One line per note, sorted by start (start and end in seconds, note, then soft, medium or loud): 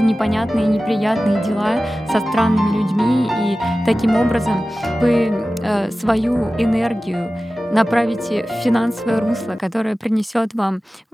0.00 0.10 C3 soft
0.00 0.10 A3 medium
0.00 0.11 C4 medium
0.00 0.17 C5 medium
0.00 0.14 G5 loud
0.19 0.48 C5 medium
0.19 0.45 F5 medium
0.24 0.49 F1 medium
0.24 0.49 F2 medium
0.49 0.78 A4 medium
0.49 0.75 D5 loud
0.56 0.81 D2 medium
0.56 0.74 F#3 medium
0.79 1.09 D5 medium
0.79 1.05 F#5 loud
0.86 1.03 D3 medium
0.86 1.03 A3 medium
0.86 1.04 C4 medium
1.11 1.17 E5 medium
1.15 1.42 G2 loud
1.15 1.34 B3 medium
1.15 1.34 B4 medium
1.15 1.32 D5 loud
1.35 1.64 C5 medium
1.35 1.61 E5 loud
1.47 1.64 F3 medium
1.47 1.64 G3 medium
1.47 1.65 B3 medium
1.65 1.77 B4 medium
1.65 1.75 D5 loud
1.76 2.03 D#2 medium
1.76 2.06 D#5 medium
1.76 2.03 G5 loud
2.09 2.25 D#3 medium
2.09 2.26 G3 medium
2.09 2.26 C4 medium
2.09 2.26 G5 loud
2.09 2.24 A#5 loud
2.26 2.38 A5 medium
2.26 2.36 C6 loud
2.37 2.64 F2 loud
2.37 2.56 A3 medium
2.37 2.56 A#5 loud
2.37 2.53 D6 loud
2.57 2.97 A5 loud
2.57 2.93 C6 loud
2.70 2.87 D#3 medium
2.70 2.87 A3 medium
2.70 2.87 C4 medium
2.99 3.25 A#2 loud
2.99 3.18 D4 medium
2.99 3.28 F5 medium
2.99 3.25 A#5 loud
3.29 3.47 F3 medium
3.29 3.47 A#3 medium
3.29 3.47 D4 medium
3.29 3.59 F5 loud
3.29 3.55 A5 loud
3.60 3.87 F2 loud
3.60 4.07 F5 loud
3.60 4.02 A#5 loud
3.91 4.15 D1 loud
3.91 4.15 D2 medium
4.08 4.15 F5 loud
4.14 4.44 A#4 medium
4.14 4.41 D#5 loud
4.21 4.47 D#2 medium
4.21 4.40 G3 medium
4.46 4.75 G5 medium
4.46 4.72 A#5 loud
4.53 4.70 G3 medium
4.53 4.70 A#3 medium
4.53 4.70 D#4 medium
4.77 4.83 G5 medium
4.83 5.09 D#2 loud
4.83 5.01 F#3 medium
4.83 4.99 D5 medium
4.83 4.98 F5 loud
5.01 5.13 A#4 medium
5.01 5.11 D5 loud
5.13 5.30 F#3 soft
5.13 5.31 A#3 medium
5.13 5.31 D#4 medium
5.13 5.31 A#4 medium
5.13 5.29 D#5 loud
5.32 5.43 A#4 medium
5.32 5.42 D5 medium
5.43 5.70 F2 medium
5.43 5.62 A3 medium
5.43 6.23 A4 medium
5.43 6.21 C5 medium
5.74 5.91 F3 medium
5.74 5.91 A3 medium
5.74 5.92 F4 medium
6.05 6.31 C2 medium
6.23 6.52 A4 medium
6.23 6.49 D5 medium
6.35 6.59 E1 medium
6.35 6.60 E2 medium
6.53 6.65 C5 medium
6.53 6.64 D#5 medium
6.65 6.91 A#2 medium
6.65 6.83 D5 medium
6.65 6.81 F5 medium
6.83 7.12 D#5 medium
6.83 7.09 G5 medium
6.96 7.13 F3 soft
6.96 7.13 D4 soft
6.96 7.14 F4 soft
7.14 7.49 D5 medium
7.14 7.45 F5 medium
7.26 7.52 F2 medium
7.50 7.57 D#5 medium
7.56 7.74 F3 soft
7.56 7.74 D4 soft
7.56 7.74 F4 soft
7.56 7.75 A#4 medium
7.56 7.73 D5 loud
7.75 7.87 A4 medium
7.75 7.86 C5 medium
7.87 8.13 A2 medium
7.87 8.05 A#4 medium
7.87 8.03 D5 loud
8.06 8.18 A4 medium
8.06 8.16 C5 medium
8.18 8.35 F3 soft
8.18 8.36 C4 soft
8.18 8.36 F4 soft
8.18 8.36 A#4 medium
8.18 8.34 D5 medium
8.36 8.49 C5 medium
8.36 8.47 D#5 medium
8.49 8.76 A#2 medium
8.49 8.67 D5 medium
8.49 8.65 F5 loud
8.68 8.79 F4 medium
8.68 8.94 A#4 medium
8.79 8.96 F3 soft
8.79 8.97 D4 medium
8.79 8.97 F4 soft
8.97 9.10 A4 medium
8.97 9.08 C5 medium
9.09 9.36 G2 medium
9.09 9.28 A#4 medium
9.09 9.26 D5 loud
9.28 9.57 C5 medium
9.28 9.54 D#5 medium
9.40 9.57 A#3 soft
9.40 9.58 D4 medium
9.40 9.58 F4 medium